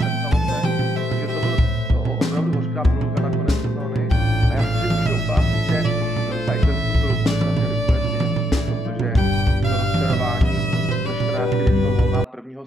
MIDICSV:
0, 0, Header, 1, 5, 480
1, 0, Start_track
1, 0, Tempo, 630252
1, 1214, Time_signature, 4, 2, 24, 8
1, 9324, End_track
2, 0, Start_track
2, 0, Title_t, "Fiddle"
2, 0, Program_c, 0, 110
2, 15, Note_on_c, 0, 79, 77
2, 242, Note_off_c, 0, 79, 0
2, 247, Note_on_c, 0, 81, 90
2, 493, Note_on_c, 0, 79, 80
2, 505, Note_off_c, 0, 81, 0
2, 731, Note_on_c, 0, 76, 73
2, 742, Note_off_c, 0, 79, 0
2, 965, Note_off_c, 0, 76, 0
2, 969, Note_on_c, 0, 76, 69
2, 1422, Note_off_c, 0, 76, 0
2, 3127, Note_on_c, 0, 79, 81
2, 3466, Note_off_c, 0, 79, 0
2, 3493, Note_on_c, 0, 77, 85
2, 3853, Note_on_c, 0, 76, 83
2, 3864, Note_off_c, 0, 77, 0
2, 4088, Note_off_c, 0, 76, 0
2, 4092, Note_on_c, 0, 76, 84
2, 4452, Note_on_c, 0, 74, 77
2, 4463, Note_off_c, 0, 76, 0
2, 4810, Note_on_c, 0, 72, 70
2, 4822, Note_off_c, 0, 74, 0
2, 5045, Note_on_c, 0, 76, 80
2, 5057, Note_off_c, 0, 72, 0
2, 5539, Note_on_c, 0, 74, 72
2, 5551, Note_off_c, 0, 76, 0
2, 6737, Note_off_c, 0, 74, 0
2, 6976, Note_on_c, 0, 79, 88
2, 7310, Note_off_c, 0, 79, 0
2, 7340, Note_on_c, 0, 77, 84
2, 7710, Note_on_c, 0, 76, 79
2, 7722, Note_off_c, 0, 77, 0
2, 7942, Note_off_c, 0, 76, 0
2, 7950, Note_on_c, 0, 76, 80
2, 8311, Note_on_c, 0, 72, 76
2, 8322, Note_off_c, 0, 76, 0
2, 8417, Note_on_c, 0, 74, 71
2, 8429, Note_off_c, 0, 72, 0
2, 8662, Note_on_c, 0, 71, 79
2, 8674, Note_off_c, 0, 74, 0
2, 9324, Note_off_c, 0, 71, 0
2, 9324, End_track
3, 0, Start_track
3, 0, Title_t, "Steel-string acoustic guitar"
3, 0, Program_c, 1, 25
3, 0, Note_on_c, 1, 45, 59
3, 0, Note_on_c, 1, 57, 48
3, 0, Note_on_c, 1, 60, 44
3, 250, Note_on_c, 1, 52, 46
3, 256, Note_on_c, 1, 69, 57
3, 367, Note_off_c, 1, 69, 0
3, 367, Note_on_c, 1, 72, 49
3, 495, Note_on_c, 1, 67, 51
3, 725, Note_off_c, 1, 57, 0
3, 727, Note_off_c, 1, 72, 0
3, 728, Note_on_c, 1, 57, 52
3, 736, Note_on_c, 1, 72, 56
3, 968, Note_off_c, 1, 67, 0
3, 978, Note_on_c, 1, 67, 45
3, 1184, Note_off_c, 1, 52, 0
3, 1187, Note_off_c, 1, 67, 0
3, 1203, Note_off_c, 1, 45, 0
3, 1206, Note_on_c, 1, 45, 55
3, 1683, Note_off_c, 1, 57, 0
3, 1686, Note_on_c, 1, 57, 47
3, 1687, Note_off_c, 1, 60, 0
3, 1690, Note_on_c, 1, 60, 47
3, 2164, Note_on_c, 1, 52, 52
3, 2169, Note_off_c, 1, 72, 0
3, 2172, Note_on_c, 1, 72, 54
3, 2421, Note_on_c, 1, 67, 48
3, 2653, Note_off_c, 1, 57, 0
3, 2656, Note_on_c, 1, 57, 50
3, 2657, Note_off_c, 1, 72, 0
3, 2660, Note_on_c, 1, 72, 51
3, 2886, Note_off_c, 1, 67, 0
3, 2895, Note_on_c, 1, 67, 47
3, 3102, Note_off_c, 1, 52, 0
3, 3107, Note_off_c, 1, 67, 0
3, 3132, Note_off_c, 1, 45, 0
3, 3135, Note_off_c, 1, 57, 0
3, 3136, Note_on_c, 1, 45, 59
3, 3138, Note_off_c, 1, 60, 0
3, 3138, Note_on_c, 1, 57, 49
3, 3142, Note_on_c, 1, 62, 47
3, 3146, Note_on_c, 1, 65, 50
3, 3152, Note_off_c, 1, 72, 0
3, 3155, Note_on_c, 1, 69, 55
3, 3604, Note_off_c, 1, 57, 0
3, 3607, Note_on_c, 1, 57, 46
3, 3610, Note_off_c, 1, 62, 0
3, 3613, Note_on_c, 1, 62, 45
3, 4093, Note_off_c, 1, 45, 0
3, 4096, Note_on_c, 1, 45, 54
3, 4098, Note_off_c, 1, 69, 0
3, 4101, Note_on_c, 1, 69, 47
3, 4334, Note_off_c, 1, 65, 0
3, 4343, Note_on_c, 1, 65, 49
3, 4566, Note_off_c, 1, 57, 0
3, 4569, Note_off_c, 1, 69, 0
3, 4575, Note_on_c, 1, 57, 56
3, 4580, Note_on_c, 1, 69, 51
3, 4812, Note_off_c, 1, 65, 0
3, 4821, Note_on_c, 1, 65, 46
3, 5027, Note_off_c, 1, 57, 0
3, 5030, Note_off_c, 1, 65, 0
3, 5050, Note_off_c, 1, 45, 0
3, 5059, Note_on_c, 1, 45, 59
3, 5533, Note_on_c, 1, 57, 47
3, 5537, Note_off_c, 1, 62, 0
3, 5540, Note_on_c, 1, 62, 43
3, 6006, Note_off_c, 1, 45, 0
3, 6011, Note_off_c, 1, 69, 0
3, 6015, Note_on_c, 1, 45, 46
3, 6020, Note_on_c, 1, 69, 59
3, 6493, Note_on_c, 1, 52, 55
3, 6734, Note_off_c, 1, 52, 0
3, 6739, Note_on_c, 1, 53, 52
3, 6945, Note_off_c, 1, 57, 0
3, 6974, Note_on_c, 1, 55, 59
3, 6975, Note_off_c, 1, 45, 0
3, 6977, Note_off_c, 1, 53, 0
3, 6977, Note_off_c, 1, 69, 0
3, 6981, Note_off_c, 1, 62, 0
3, 6984, Note_on_c, 1, 62, 50
3, 6987, Note_on_c, 1, 67, 55
3, 6992, Note_on_c, 1, 71, 59
3, 7450, Note_off_c, 1, 62, 0
3, 7453, Note_on_c, 1, 62, 46
3, 7454, Note_off_c, 1, 67, 0
3, 7457, Note_on_c, 1, 67, 45
3, 7936, Note_on_c, 1, 50, 51
3, 7937, Note_off_c, 1, 71, 0
3, 7940, Note_on_c, 1, 71, 58
3, 8178, Note_off_c, 1, 71, 0
3, 8181, Note_on_c, 1, 71, 54
3, 8409, Note_off_c, 1, 62, 0
3, 8412, Note_on_c, 1, 62, 53
3, 8415, Note_off_c, 1, 71, 0
3, 8418, Note_on_c, 1, 71, 55
3, 8663, Note_off_c, 1, 67, 0
3, 8666, Note_on_c, 1, 67, 49
3, 8894, Note_off_c, 1, 50, 0
3, 8895, Note_off_c, 1, 55, 0
3, 8898, Note_on_c, 1, 55, 57
3, 9324, Note_off_c, 1, 55, 0
3, 9324, Note_off_c, 1, 62, 0
3, 9324, Note_off_c, 1, 67, 0
3, 9324, Note_off_c, 1, 71, 0
3, 9324, End_track
4, 0, Start_track
4, 0, Title_t, "Picked electric bass"
4, 0, Program_c, 2, 34
4, 3130, Note_on_c, 2, 33, 60
4, 5023, Note_off_c, 2, 33, 0
4, 5050, Note_on_c, 2, 33, 63
4, 6942, Note_off_c, 2, 33, 0
4, 6971, Note_on_c, 2, 31, 59
4, 8860, Note_off_c, 2, 31, 0
4, 8887, Note_on_c, 2, 31, 60
4, 9324, Note_off_c, 2, 31, 0
4, 9324, End_track
5, 0, Start_track
5, 0, Title_t, "Drums"
5, 4, Note_on_c, 9, 43, 72
5, 80, Note_off_c, 9, 43, 0
5, 245, Note_on_c, 9, 43, 69
5, 245, Note_on_c, 9, 47, 64
5, 248, Note_on_c, 9, 36, 85
5, 321, Note_off_c, 9, 43, 0
5, 321, Note_off_c, 9, 47, 0
5, 325, Note_off_c, 9, 36, 0
5, 366, Note_on_c, 9, 43, 60
5, 442, Note_off_c, 9, 43, 0
5, 483, Note_on_c, 9, 43, 68
5, 483, Note_on_c, 9, 47, 71
5, 559, Note_off_c, 9, 43, 0
5, 559, Note_off_c, 9, 47, 0
5, 603, Note_on_c, 9, 43, 72
5, 679, Note_off_c, 9, 43, 0
5, 849, Note_on_c, 9, 43, 64
5, 925, Note_off_c, 9, 43, 0
5, 1087, Note_on_c, 9, 43, 70
5, 1164, Note_off_c, 9, 43, 0
5, 1204, Note_on_c, 9, 43, 69
5, 1208, Note_on_c, 9, 36, 85
5, 1280, Note_off_c, 9, 43, 0
5, 1284, Note_off_c, 9, 36, 0
5, 1445, Note_on_c, 9, 43, 56
5, 1448, Note_on_c, 9, 36, 56
5, 1521, Note_off_c, 9, 43, 0
5, 1525, Note_off_c, 9, 36, 0
5, 1564, Note_on_c, 9, 43, 58
5, 1640, Note_off_c, 9, 43, 0
5, 1685, Note_on_c, 9, 38, 66
5, 1685, Note_on_c, 9, 47, 57
5, 1761, Note_off_c, 9, 38, 0
5, 1761, Note_off_c, 9, 47, 0
5, 1804, Note_on_c, 9, 47, 66
5, 1880, Note_off_c, 9, 47, 0
5, 1927, Note_on_c, 9, 43, 69
5, 2003, Note_off_c, 9, 43, 0
5, 2169, Note_on_c, 9, 43, 62
5, 2171, Note_on_c, 9, 36, 81
5, 2245, Note_off_c, 9, 43, 0
5, 2247, Note_off_c, 9, 36, 0
5, 2294, Note_on_c, 9, 43, 57
5, 2370, Note_off_c, 9, 43, 0
5, 2414, Note_on_c, 9, 43, 67
5, 2414, Note_on_c, 9, 47, 64
5, 2490, Note_off_c, 9, 43, 0
5, 2490, Note_off_c, 9, 47, 0
5, 2536, Note_on_c, 9, 43, 62
5, 2612, Note_off_c, 9, 43, 0
5, 2652, Note_on_c, 9, 36, 57
5, 2653, Note_on_c, 9, 38, 53
5, 2728, Note_off_c, 9, 36, 0
5, 2729, Note_off_c, 9, 38, 0
5, 2775, Note_on_c, 9, 43, 58
5, 2851, Note_off_c, 9, 43, 0
5, 3013, Note_on_c, 9, 43, 70
5, 3090, Note_off_c, 9, 43, 0
5, 3131, Note_on_c, 9, 43, 67
5, 3132, Note_on_c, 9, 36, 86
5, 3208, Note_off_c, 9, 43, 0
5, 3209, Note_off_c, 9, 36, 0
5, 3373, Note_on_c, 9, 36, 53
5, 3376, Note_on_c, 9, 43, 60
5, 3449, Note_off_c, 9, 36, 0
5, 3452, Note_off_c, 9, 43, 0
5, 3496, Note_on_c, 9, 43, 71
5, 3573, Note_off_c, 9, 43, 0
5, 3735, Note_on_c, 9, 47, 62
5, 3811, Note_off_c, 9, 47, 0
5, 3851, Note_on_c, 9, 43, 74
5, 3927, Note_off_c, 9, 43, 0
5, 4091, Note_on_c, 9, 36, 81
5, 4091, Note_on_c, 9, 43, 66
5, 4091, Note_on_c, 9, 47, 64
5, 4167, Note_off_c, 9, 36, 0
5, 4167, Note_off_c, 9, 43, 0
5, 4167, Note_off_c, 9, 47, 0
5, 4212, Note_on_c, 9, 43, 53
5, 4289, Note_off_c, 9, 43, 0
5, 4330, Note_on_c, 9, 43, 67
5, 4330, Note_on_c, 9, 47, 65
5, 4406, Note_off_c, 9, 43, 0
5, 4406, Note_off_c, 9, 47, 0
5, 4455, Note_on_c, 9, 43, 67
5, 4531, Note_off_c, 9, 43, 0
5, 4695, Note_on_c, 9, 43, 59
5, 4771, Note_off_c, 9, 43, 0
5, 4932, Note_on_c, 9, 43, 67
5, 5009, Note_off_c, 9, 43, 0
5, 5049, Note_on_c, 9, 43, 69
5, 5050, Note_on_c, 9, 36, 90
5, 5125, Note_off_c, 9, 43, 0
5, 5126, Note_off_c, 9, 36, 0
5, 5290, Note_on_c, 9, 36, 56
5, 5290, Note_on_c, 9, 43, 56
5, 5366, Note_off_c, 9, 36, 0
5, 5366, Note_off_c, 9, 43, 0
5, 5408, Note_on_c, 9, 43, 63
5, 5484, Note_off_c, 9, 43, 0
5, 5528, Note_on_c, 9, 38, 65
5, 5528, Note_on_c, 9, 47, 59
5, 5605, Note_off_c, 9, 38, 0
5, 5605, Note_off_c, 9, 47, 0
5, 5644, Note_on_c, 9, 47, 65
5, 5720, Note_off_c, 9, 47, 0
5, 5762, Note_on_c, 9, 43, 76
5, 5838, Note_off_c, 9, 43, 0
5, 6005, Note_on_c, 9, 43, 68
5, 6008, Note_on_c, 9, 36, 92
5, 6081, Note_off_c, 9, 43, 0
5, 6084, Note_off_c, 9, 36, 0
5, 6128, Note_on_c, 9, 43, 58
5, 6204, Note_off_c, 9, 43, 0
5, 6246, Note_on_c, 9, 43, 67
5, 6246, Note_on_c, 9, 47, 64
5, 6322, Note_off_c, 9, 43, 0
5, 6322, Note_off_c, 9, 47, 0
5, 6369, Note_on_c, 9, 43, 69
5, 6445, Note_off_c, 9, 43, 0
5, 6489, Note_on_c, 9, 36, 53
5, 6489, Note_on_c, 9, 38, 59
5, 6565, Note_off_c, 9, 36, 0
5, 6565, Note_off_c, 9, 38, 0
5, 6609, Note_on_c, 9, 43, 62
5, 6685, Note_off_c, 9, 43, 0
5, 6850, Note_on_c, 9, 43, 73
5, 6927, Note_off_c, 9, 43, 0
5, 6971, Note_on_c, 9, 36, 90
5, 6974, Note_on_c, 9, 43, 70
5, 7047, Note_off_c, 9, 36, 0
5, 7050, Note_off_c, 9, 43, 0
5, 7211, Note_on_c, 9, 36, 57
5, 7213, Note_on_c, 9, 43, 60
5, 7287, Note_off_c, 9, 36, 0
5, 7289, Note_off_c, 9, 43, 0
5, 7331, Note_on_c, 9, 43, 65
5, 7407, Note_off_c, 9, 43, 0
5, 7572, Note_on_c, 9, 47, 63
5, 7648, Note_off_c, 9, 47, 0
5, 7692, Note_on_c, 9, 43, 72
5, 7768, Note_off_c, 9, 43, 0
5, 7929, Note_on_c, 9, 36, 90
5, 7932, Note_on_c, 9, 43, 69
5, 7932, Note_on_c, 9, 47, 62
5, 8005, Note_off_c, 9, 36, 0
5, 8008, Note_off_c, 9, 43, 0
5, 8008, Note_off_c, 9, 47, 0
5, 8049, Note_on_c, 9, 43, 56
5, 8125, Note_off_c, 9, 43, 0
5, 8169, Note_on_c, 9, 43, 70
5, 8169, Note_on_c, 9, 47, 61
5, 8245, Note_off_c, 9, 43, 0
5, 8245, Note_off_c, 9, 47, 0
5, 8291, Note_on_c, 9, 43, 68
5, 8367, Note_off_c, 9, 43, 0
5, 8531, Note_on_c, 9, 43, 65
5, 8608, Note_off_c, 9, 43, 0
5, 8773, Note_on_c, 9, 43, 76
5, 8849, Note_off_c, 9, 43, 0
5, 8889, Note_on_c, 9, 36, 90
5, 8890, Note_on_c, 9, 43, 65
5, 8965, Note_off_c, 9, 36, 0
5, 8967, Note_off_c, 9, 43, 0
5, 9130, Note_on_c, 9, 36, 55
5, 9133, Note_on_c, 9, 43, 67
5, 9206, Note_off_c, 9, 36, 0
5, 9209, Note_off_c, 9, 43, 0
5, 9250, Note_on_c, 9, 43, 66
5, 9324, Note_off_c, 9, 43, 0
5, 9324, End_track
0, 0, End_of_file